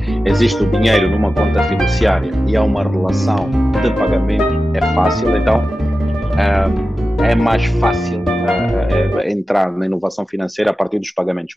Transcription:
0.00 0.23 A1 medium
0.07 0.27 A3 medium
0.07 0.27 D4 medium
0.07 0.27 F#4 medium
0.29 0.47 G1 loud
0.29 0.50 D4 medium
0.29 0.51 A#4 medium
0.49 0.56 A#3 medium
0.49 0.57 D4 medium
0.49 0.61 D4 medium
0.49 0.57 G4 medium
0.49 0.61 A#4 medium
0.61 0.97 G1 medium
0.61 0.74 A#3 medium
0.61 0.74 D4 medium
0.61 0.74 G4 medium
0.72 0.92 F4 medium
0.72 0.95 C5 medium
0.82 1.15 A#3 medium
0.82 1.15 D4 medium
0.82 1.15 G4 medium
0.93 1.34 F4 medium
0.93 1.36 D5 loud
1.05 1.31 D2 medium
1.35 1.63 D2 medium
1.35 1.43 A#3 medium
1.35 1.43 D4 medium
1.35 1.57 F4 medium
1.35 1.43 G4 medium
1.35 1.57 D5 medium
1.46 1.66 A#3 medium
1.46 1.66 D4 medium
1.46 1.66 G4 medium
1.58 1.78 A#4 medium
1.58 1.81 F5 loud
1.69 1.78 G2 medium
1.78 1.97 A#1 loud
1.78 2.01 A#3 medium
1.78 2.01 D4 medium
1.78 2.01 G4 medium
1.78 3.06 C5 medium
1.78 3.05 G5 loud
2.01 2.19 C2 loud
2.22 2.29 C4 medium
2.22 2.29 D#4 medium
2.22 2.29 G4 medium
2.31 2.69 C2 medium
2.31 2.46 C4 medium
2.31 2.46 D#4 medium
2.31 2.46 G4 loud
2.54 2.87 C4 medium
2.54 2.87 D#4 medium
2.54 2.87 G4 medium
2.77 3.03 G2 medium
3.09 3.36 G2 medium
3.09 3.16 C4 medium
3.09 3.16 D#4 medium
3.09 3.16 G4 loud
3.20 3.40 C4 medium
3.20 3.40 D#4 medium
3.20 3.30 G4 medium
3.30 3.71 G5 medium
3.41 3.50 C3 medium
3.52 3.70 C2 medium
3.52 3.74 C4 medium
3.52 3.74 D#4 medium
3.52 3.74 G4 medium
3.74 3.92 A1 loud
3.74 3.95 D#4 medium
3.74 3.95 C5 loud
3.96 4.03 C4 medium
3.96 4.03 D#4 medium
3.96 4.36 D#4 medium
3.96 4.03 A4 medium
3.96 4.36 C5 medium
4.07 4.42 A1 medium
4.07 4.20 C4 medium
4.07 4.20 D#4 medium
4.07 4.20 A4 medium
4.29 4.61 C4 medium
4.29 4.61 D#4 medium
4.29 4.61 A4 medium
4.39 4.79 G4 medium
4.39 4.79 D#5 loud
4.49 4.76 D#2 medium
4.81 5.08 D#2 loud
4.81 4.89 C4 medium
4.81 4.88 D#4 medium
4.81 4.89 A4 medium
4.81 5.02 A4 medium
4.81 5.04 F5 loud
4.92 5.12 C4 medium
4.92 5.12 D#4 medium
4.92 5.12 A4 medium
5.04 5.14 A4 medium
5.04 5.14 D#5 loud
5.14 5.23 A2 medium
5.24 5.43 A1 loud
5.24 5.46 C4 medium
5.24 5.46 D#4 medium
5.24 5.33 F4 medium
5.24 5.46 A4 medium
5.24 5.32 D5 loud
5.33 5.39 D5 medium
5.41 5.47 D5 medium
5.46 5.64 D2 loud
5.46 5.55 D5 medium
5.57 5.63 D5 medium
5.64 5.74 A3 medium
5.64 5.70 D5 medium
5.68 5.75 D4 medium
5.68 5.75 G4 medium
5.68 5.78 D5 medium
5.78 6.15 D2 medium
5.78 5.92 A3 medium
5.78 5.92 D4 medium
5.78 5.92 G4 medium
5.78 5.84 D5 soft
5.85 5.92 D5 medium
5.93 5.99 D5 medium
6.00 6.32 A3 medium
6.00 6.32 D4 medium
6.00 6.32 G4 medium
6.00 6.07 D5 medium
6.08 6.13 D5 medium
6.14 6.22 D5 medium
6.22 6.31 A1 medium
6.22 6.29 D5 medium
6.30 6.50 D2 loud
6.30 6.37 D5 medium
6.39 6.45 D5 medium
6.54 6.74 D1 medium
6.54 6.61 A3 medium
6.54 6.60 D4 medium
6.54 6.61 F#4 medium
6.65 6.84 A3 medium
6.65 6.84 D4 medium
6.65 6.84 F#4 loud
6.76 6.95 F#1 medium
6.97 7.17 A1 medium
6.97 7.19 A3 medium
6.97 7.19 D4 medium
6.97 7.19 F#4 loud
7.18 7.36 A#1 loud
7.18 7.39 D4 medium
7.18 7.39 A#4 loud
7.40 7.47 A#3 medium
7.40 7.80 D4 medium
7.40 7.47 D4 medium
7.40 7.47 F4 medium
7.40 7.84 A#4 medium
7.51 7.86 A#1 medium
7.51 7.64 A#3 medium
7.51 7.64 D4 medium
7.51 7.64 F4 medium
7.72 8.05 A#3 medium
7.72 8.05 D4 medium
7.72 8.05 F4 medium
7.83 8.24 F4 medium
7.83 8.26 D5 loud
7.94 8.20 F2 medium
8.26 8.53 F2 medium
8.26 8.33 A#3 medium
8.26 8.33 D4 medium
8.26 8.33 F4 medium
8.26 8.47 F4 medium
8.26 8.49 D5 loud
8.38 8.57 A#3 medium
8.38 8.57 D4 medium
8.38 8.57 F4 medium
8.48 8.68 A#4 medium
8.48 8.68 F5 loud
8.58 8.67 A#2 medium
8.69 8.87 A1 loud
8.69 8.91 A#3 medium
8.69 8.91 D4 medium
8.69 8.91 F4 medium
8.90 9.08 G1 loud
8.90 9.12 G4 medium
8.90 9.11 D5 medium
9.12 9.19 A#3 medium
9.12 9.19 D4 medium
9.12 9.22 F4 medium
9.12 9.19 G4 medium
9.12 9.22 D5 medium

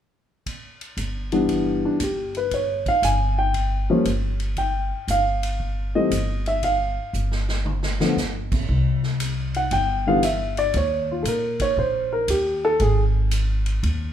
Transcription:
0.46 kick soft
0.46 ride soft
0.81 ride soft
0.97 1.82 G1 medium
0.97 hi-hat pedal soft
0.97 ride soft
1.32 1.97 E3 medium
1.32 1.97 G3 soft
1.32 1.97 B3 medium
1.32 1.84 D4 medium
1.32 ride soft
1.49 kick soft
1.49 ride soft
1.85 2.01 D4 medium
2.00 2.85 G1 medium
2.00 2.35 G4 soft
2.00 hi-hat pedal soft
2.00 ride soft
2.35 2.52 B4 medium
2.35 ride soft
2.51 2.86 C#5 medium
2.51 kick soft
2.51 ride soft
2.86 3.04 F5 medium
2.86 kick soft
2.86 ride soft
3.02 3.88 G1 medium
3.02 3.37 G#5 medium
3.02 hi-hat pedal medium
3.02 ride soft
3.38 3.86 G5 medium
3.54 kick soft
3.54 ride soft
3.90 4.05 F3 medium
3.90 4.05 G3 soft
3.90 4.05 A#3 medium
3.90 4.05 C#4 medium
4.05 4.91 G1 medium
4.05 hi-hat pedal soft
4.05 ride soft
4.40 ride soft
4.57 5.06 G5 medium
4.57 kick soft
4.57 ride soft
5.08 5.93 G1 medium
5.08 5.92 F5 medium
5.08 hi-hat pedal medium
5.08 ride soft
5.43 ride soft
5.60 kick soft
5.95 6.10 E3 soft
5.95 6.10 G3 soft
5.95 6.10 A3 soft
5.95 6.11 C4 soft
5.95 6.43 D#5 medium
6.10 6.96 G1 medium
6.10 hi-hat pedal soft
6.10 ride medium
6.46 6.63 E5 medium
6.46 ride soft
6.63 7.45 F5 medium
6.63 kick soft
6.63 ride soft
7.13 7.99 G1 medium
7.13 hi-hat pedal medium
7.32 snare soft
7.49 snare soft
7.66 mid tom soft
7.83 snare medium
8.00 8.15 D3 soft
8.00 8.16 F3 soft
8.00 8.16 A3 soft
8.00 8.16 B3 medium
8.00 snare medium
8.16 8.64 G1 medium
8.16 snare soft
8.16 hi-hat pedal soft
8.52 kick medium
8.52 crash medium
8.69 9.67 C2 medium
8.69 kick soft
9.03 snare soft
9.20 hi-hat pedal soft
9.20 ride medium
9.54 9.72 F#5 medium
9.54 ride soft
9.71 10.70 G1 medium
9.71 10.05 G5 medium
9.71 kick soft
9.71 ride soft
10.07 10.22 D3 medium
10.07 10.22 E3 medium
10.07 10.22 G3 medium
10.07 10.22 B3 medium
10.07 10.23 F5 medium
10.23 10.57 E5 medium
10.23 hi-hat pedal medium
10.23 ride medium
10.57 10.74 D5 medium
10.57 ride soft
10.74 11.22 D#2 medium
10.74 11.09 C#5 medium
10.74 kick soft
10.74 ride medium
11.12 11.27 F4 soft
11.22 11.73 A#2 medium
11.22 11.26 A4 soft
11.22 hi-hat pedal medium
11.22 ride medium
11.28 11.60 A#4 medium
11.60 11.77 C#5 medium
11.60 kick soft
11.60 ride medium
11.76 12.24 A#1 medium
11.76 12.11 C5 medium
11.76 kick soft
12.13 12.28 A#4 medium
12.28 12.76 D#2 medium
12.28 12.63 G4 medium
12.28 hi-hat pedal soft
12.28 ride medium
12.65 12.80 A4 loud
12.80 13.79 G#1 medium
12.80 13.02 G#4 medium
12.80 kick soft
12.80 ride soft
13.31 hi-hat pedal soft
13.31 ride medium
13.66 ride soft
13.83 14.13 D#2 medium
13.83 kick soft
13.83 ride soft

